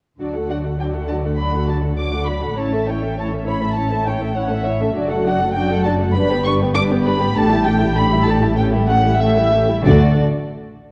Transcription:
0.18 double bass section D2, cello section D3, viola section F#3 D4, violin section F#4 D5
0.33 viola section A3 F#4, violin section A4 F#5
0.49 viola section F#3 D4, violin section F#4 D5 F#5
0.64 viola section A3 F#4, violin section A4 F#5
0.77 viola section F#3 D4, violin section F#4 D5 G5
0.94 viola section A3 F#4, violin section A4 F#5
1.08 viola section F#3 D4, violin section F#4 D5 A5
1.23 viola section A3 F#4, violin section A4 F#5
1.38 viola section F#3 D4, violin section F#4 D5 B5
1.53 viola section A3 F#4, violin section A4 F#5
1.67 viola section F#3 D4, violin section F#4 D5 A5
1.83 viola section A3 F#4, violin section A4 F#5
1.97 viola section F#3 D4, violin section F#4 D5 D6
2.13 viola section A3 F#4, violin section A4 F#5
2.27 viola section F#3 D4, violin section F#4 D5 B5
2.41 viola section A3 F#4, violin section A4 F#5
2.57 double bass section A1, cello section A2, viola section C#4 E4, violin section C#5 A5
2.72 viola section A3 C#4, violin section A4 E5
2.87 viola section C#4 E4, violin section C#5 G5
3.01 viola section A3 C#4, violin section A4 E5
3.17 viola section C#4 E4, violin section C#5 A5
3.32 viola section A3 C#4, violin section A4 E5
3.46 viola section C#4 E4, violin section C#5 B5
3.61 viola section A3 C#4, violin section A4 E5
3.75 viola section C#4 E4, violin section C#5 A5
3.90 viola section A3 C#4, violin section A4 E5
4.06 viola section C#4 E4, violin section C#5 G5
4.21 viola section A3 C#4, violin section A4 E5
4.35 viola section C#4 E4, violin section C#5 F#5
4.50 viola section A3 C#4, violin section A4 E5
4.65 viola section C#4 E4, violin section C#5 E5
4.81 viola section A3 C#4, violin section A4 E5
4.95 double bass section F#1, cello section F#2, viola section F#3 D4, violin section F#4 D5
5.10 viola section A3 F#4, violin section A4 F#5
5.25 viola section F#3 D4, violin section F#4 D5 F#5
5.40 viola section A3 F#4, violin section A4 F#5
5.55 viola section F#3 D4, violin section F#4 D5 G5
5.71 viola section A3 F#4, violin section A4 F#5
5.85 viola section F#3 D4, violin section F#4 D5 A5
6.00 viola section A3 F#4, violin section A4 F#5
6.14 double bass section G1, cello section G2, viola section G3 D4, violin section B4 D5 B5
6.31 viola section B3, violin section G4 B4
6.44 viola section G3 D4, violin section B4 D5 C#6
6.61 viola section B3, violin section G4 B4
6.75 viola section G3 D4, violin section B4 D5 D6
6.91 viola section B3, violin section G4 B4
7.05 viola section G3 D4, violin section B4 D5 B5
7.21 viola section B3, violin section G4 B4
7.35 double bass section A1, cello section A2, viola section A3 D4, violin section G4 A4 A5
7.51 viola section G3 E4, violin section E4 G4
7.66 viola section A3 D4, violin section G4 A4 G5
7.81 viola section G3 E4, violin section E4 G4
7.96 viola section A3 D4, violin section G4 A4 B5
8.11 viola section G3 E4, violin section E4 G4
8.26 viola section A3 D4, violin section G4 A4 A5
8.42 viola section G3 E4, violin section E4 G4
8.57 viola section A3 C#4, violin section G4 A4 G5
8.72 viola section G3 A3, violin section E4 G4
8.88 viola section A3 C#4, violin section G4 A4 F#5
9.04 viola section G3 A3, violin section E4 G4
9.19 viola section A3 C#4, violin section G4 A4 E5
9.36 viola section G3 A3, violin section E4 G4
9.51 viola section A3 C#4, violin section G4 A4
9.67 viola section G3 A3, violin section E4 G4
9.83 double bass section D2, cello section D3, viola section A3 D4, violin section F#4 A4 D5

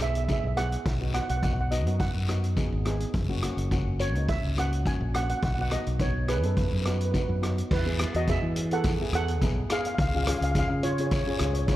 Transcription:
Already playing: fingered electric bass B1
0.00 steel pan B3 E4 G#4 E5, short guiro
0.10 steel pan E5
0.15 steel pan E5, closed hi-hat
0.24 steel pan E5
0.28 steel pan B3 E4 G#4, kick, closed hi-hat, short guiro
0.33 steel pan E5
0.40 fingered electric bass B1, steel pan E5
0.47 steel pan E5
0.57 steel pan B3 E4 G#4 F#5, cross-stick, closed hi-hat
0.72 closed hi-hat
0.86 fingered electric bass B1, kick, closed hi-hat, long guiro
1.01 steel pan B3 D#4 F#4
1.14 steel pan B3 D#4 F#4 F#5, cross-stick, closed hi-hat
1.22 steel pan F#5
1.29 fingered electric bass B1, steel pan F#5, closed hi-hat
1.37 steel pan F#5
1.43 steel pan B3 D#4 F#4 F#5, kick, closed hi-hat, short guiro
1.53 steel pan F#5
1.61 steel pan F#5
1.71 steel pan B3 D#4 F#4 D#5, closed hi-hat, short guiro
1.86 fingered electric bass F#2, steel pan B3 D#4 F#4, closed hi-hat
2.00 steel pan F#5, kick, closed hi-hat, long guiro
2.15 fingered electric bass F#2
2.28 steel pan B3 D#4 F#4, cross-stick, closed hi-hat, short guiro
2.44 closed hi-hat
2.56 steel pan B3 D#4 G#4, kick, closed hi-hat, short guiro
2.72 fingered electric bass G#1
2.85 steel pan B3 D#4 G#4, cross-stick, closed hi-hat
3.00 closed hi-hat
3.14 fingered electric bass F#1, kick, closed hi-hat, long guiro
3.29 steel pan A#3 C#4 F#4
3.42 steel pan A#3 C#4 F#4, cross-stick, closed hi-hat
3.57 fingered electric bass F#1, closed hi-hat
3.71 steel pan A#3 C#4 F#4, kick, closed hi-hat, short guiro
3.99 steel pan A#3 C#4 F#4 C#5, closed hi-hat, short guiro
4.14 fingered electric bass C#2, steel pan A#3 C#4 D#4, closed hi-hat
4.29 steel pan E5, kick, closed hi-hat, long guiro
4.44 fingered electric bass C#2
4.57 steel pan A#3 C#4 F#4 F#5, cross-stick, closed hi-hat, short guiro
4.73 closed hi-hat
4.86 steel pan A#3 C#4 F#4 G#5, kick, closed hi-hat, short guiro
5.01 fingered electric bass A#1
5.14 steel pan A#3 C#4 F#4 F#5, cross-stick, closed hi-hat
5.23 steel pan F#5
5.29 steel pan F#5, closed hi-hat
5.38 steel pan F#5
5.42 fingered electric bass B1, steel pan F#5, kick, closed hi-hat, long guiro
5.55 steel pan B3 F#5
5.59 steel pan D#4 F#4 F#5
5.71 steel pan B3 D#4 F#4 D#5, cross-stick, closed hi-hat
5.86 fingered electric bass B1, closed hi-hat
5.99 steel pan B3 D#4 F#4 C#5, kick, closed hi-hat, short guiro
6.28 steel pan B3 D#4 G#4 B4, cross-stick, closed hi-hat, short guiro
6.38 steel pan B4
6.43 fingered electric bass F#2, steel pan B3 D#4 A4 B4, closed hi-hat
6.51 steel pan B4
6.57 steel pan B4, kick, closed hi-hat, long guiro
6.67 steel pan B4
6.73 fingered electric bass F#2, steel pan B4
6.82 steel pan B3 D#4 F#4 B4, cross-stick, closed hi-hat, short guiro
6.89 steel pan B4
6.97 steel pan B4, closed hi-hat
7.05 steel pan B4
7.12 steel pan B3 D#4 F#4 B4, kick, closed hi-hat, short guiro
7.20 steel pan B4
7.28 fingered electric bass F#2, steel pan B4
7.42 steel pan B3 D#4 F#4, cross-stick, closed hi-hat
7.58 closed hi-hat
7.71 fingered electric bass E2, steel pan E4 B4, kick, crash, long guiro
7.85 steel pan B3 E4 G#4
7.99 steel pan B3 E4 B4, cross-stick, closed hi-hat
8.14 fingered electric bass E2, steel pan F#4 D#5, closed hi-hat
8.27 steel pan B3 E4 G#4 E5, kick, closed hi-hat, short guiro
8.42 fingered electric bass E3
8.56 closed hi-hat
8.71 steel pan B3 E4 G#4 A4 F#5, closed hi-hat
8.84 kick, closed hi-hat, short guiro, long guiro
9.01 steel pan B3 E4 G#4
9.13 fingered electric bass E2, steel pan B3 E4 G#4 A4 F#5, cross-stick, closed hi-hat
9.28 closed hi-hat
9.41 fingered electric bass B1, steel pan B3 E4 G#4, kick, closed hi-hat, short guiro
9.70 steel pan B3 E4 G#4 F5, cross-stick, closed hi-hat, short guiro
9.79 steel pan F5
9.85 steel pan F5, closed hi-hat
9.95 fingered electric bass C#2, steel pan F5, kick, closed hi-hat, long guiro
10.01 steel pan F5
10.08 steel pan F5
10.14 steel pan C#4 F4 G#4 F5
10.23 steel pan C#4 F5, cross-stick, closed hi-hat
10.28 steel pan F4 G#4 F5
10.38 fingered electric bass C#2, steel pan F5, closed hi-hat
10.44 steel pan F5
10.52 steel pan F5, kick, closed hi-hat, short guiro
10.56 steel pan C#4 F4 G#4 F5
10.68 fingered electric bass C#3, steel pan F5
10.83 steel pan F4 C#5, closed hi-hat
10.92 steel pan C#5
10.98 steel pan C#4 F4 G#4 C#5, closed hi-hat
11.07 steel pan C#5
11.11 steel pan C#5, kick, closed hi-hat, short guiro, long guiro
11.21 steel pan C#5
11.27 steel pan C#4 F4 G#4 C#5
11.38 fingered electric bass C#2, steel pan C#4 F4 G#4 C#5, cross-stick, closed hi-hat
11.45 steel pan C#5
11.53 steel pan C#5, closed hi-hat
11.59 steel pan C#5
11.67 fingered electric bass G#1, steel pan C#4 F4 G#4 C#5, kick, closed hi-hat, short guiro

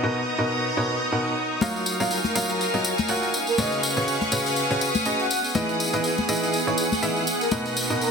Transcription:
Already playing: string section B3 C#5 D#5 F#5, string machine D#5 A#5 D#6
0.02 grand piano B2 D#4 F#4 A#4 B4 D#5, string section D#4
0.39 grand piano B2 D#4 F#4 A#4 B4 D#5
0.77 grand piano B2 D#4 F#4 A#4 B4 C#5
1.12 grand piano B2 D#4 F#4 A#4 B4 F#5
1.61 grand piano F#3 F4 F#4 A#4 C#5 F5, string machine A#4 F5 F6, tambourine, high conga
1.76 tambourine
1.86 tambourine
2.00 grand piano F#3 F4 F#4 A#4 C#5 F5, tambourine
2.11 string section G#5, tambourine
2.24 tambourine, high conga
2.35 grand piano F#3 F4 F#4 A#4 C#5 F5, tambourine
2.49 tambourine
2.61 tambourine
2.74 grand piano F#3 F4 F#4 A#4 C#5 D#5, tambourine
2.85 tambourine
2.98 tambourine, high conga
3.08 grand piano F4 F#4 A#4 C#5 F#5, tambourine
3.23 tambourine
3.34 string section C#4, string machine B4 C#6, tambourine
3.43 string section G#4
3.47 soft synth lead A#4, tambourine
3.58 grand piano C#3 C#4 F#4 G#4 B4 C#5, soft synth lead D#5, tambourine, high conga
3.72 tambourine
3.83 tambourine
3.97 grand piano C#3 C#4 F#4 G#4 B4 C#5, tambourine
4.08 tambourine
4.21 string section D#6, tambourine, high conga
4.32 grand piano C#3 C#4 F#4 G#4 B4 C#5, tambourine
4.46 tambourine
4.56 tambourine
4.71 grand piano C#3 C#4 F#4 G#4 B4 C#5, tambourine
4.81 tambourine
4.95 tambourine, high conga
5.05 grand piano C#4 F#4 G#4 B4 D#5, tambourine
5.20 soft synth lead F#5, tambourine
5.30 string section B3, string machine G#4 D#6, soft synth lead F#5, tambourine
5.44 tambourine
5.55 grand piano E3 D#4 E4 G#4 B4 D#5, tambourine, high conga
5.60 string section F#5
5.69 tambourine
5.80 tambourine
5.93 grand piano E3 D#4 E4 G#4 B4 D#5, string section G#4, tambourine
6.04 tambourine
6.18 tambourine, high conga
6.29 grand piano E3 D#4 E4 G#4 B4 D#5, tambourine
6.43 tambourine
6.54 tambourine
6.67 grand piano E3 D#4 E4 G#4 B4 C#5, tambourine
6.78 tambourine
6.92 tambourine, high conga
7.02 grand piano E3 D#4 E4 G#4 B4 E5, tambourine
7.16 tambourine
7.27 tambourine
7.41 soft synth lead A#4, tambourine
7.51 grand piano B2 D#4 F#4 A#4 B4 D#5, string section B3, string machine D#5 A#5, tambourine, high conga
7.66 tambourine
7.76 string section F#4, tambourine
7.90 grand piano B2 D#4 F#4 A#4 B4 D#5, tambourine
8.01 soft synth lead A#4, tambourine

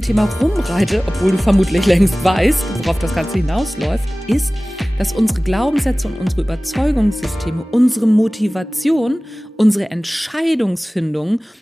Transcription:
Already playing: ambient pad A#3 D4, string machine G4 G5
0.07 fm bass A#2, closed hi-hat
0.17 grand piano A#3 F4 A4 A#4 D5, ambient pad A5, open hi-hat
0.31 fm bass D2, closed hi-hat
0.41 kick
0.56 grand piano A#3 F4 A4 A#4 D5, closed hi-hat
0.66 open hi-hat
0.80 fm bass A#2, closed hi-hat
0.90 fm bass D2, grand piano A#3 F4 A4 A#4 D5, kick, clap
1.15 fm bass F2, open hi-hat
1.29 closed hi-hat
1.39 fm bass A#1, grand piano A#3 F4 A4 A#4 D5, kick
1.53 fm bass A#1, closed hi-hat
1.63 fm bass A#1, open hi-hat
1.78 grand piano A#3 F4 A4 A#4 D5, closed hi-hat
1.87 kick, clap
2.02 fm bass A#2, closed hi-hat
2.12 grand piano A#3 F4 A4 A#4 D5, open hi-hat
2.26 fm bass D2, closed hi-hat
2.36 kick
2.51 grand piano A#3 F4 A4 A#4 D5, closed hi-hat
2.61 open hi-hat
2.75 fm bass A#2, closed hi-hat
2.85 fm bass D2, grand piano A#3 F4 A4 A#4 D5, kick, clap
3.10 fm bass F2, open hi-hat
3.24 closed hi-hat
3.34 ambient pad F4, kick
3.48 closed hi-hat
3.58 open hi-hat
3.73 closed hi-hat
3.82 kick, clap
3.88 ambient pad D#5
3.97 closed hi-hat
4.07 open hi-hat
4.22 closed hi-hat
4.32 kick
4.46 closed hi-hat
4.56 open hi-hat
4.70 closed hi-hat
4.80 kick, clap
5.05 open hi-hat
5.19 closed hi-hat
5.29 ambient pad D#4, kick
5.43 closed hi-hat
5.51 ambient pad C5, open hi-hat
5.68 closed hi-hat
5.77 kick, clap
5.92 closed hi-hat
6.02 open hi-hat
6.17 closed hi-hat
6.27 kick
6.41 closed hi-hat
6.51 open hi-hat
6.65 closed hi-hat
6.75 kick, clap
7.00 open hi-hat
7.14 closed hi-hat
7.24 fm bass A#1, ambient pad D4, grand piano F4 A4 A#4 D5, snare, clap, floor tom
7.33 ambient pad A#4
7.40 ambient pad A5

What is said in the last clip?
Thema rumreite, obwohl du vermutlich längst weißt, worauf das Ganze hinausläuft, ist, dass unsere Glaubenssätze und unsere Überzeugungssysteme, unsere Motivation, unsere Entscheidungsfindung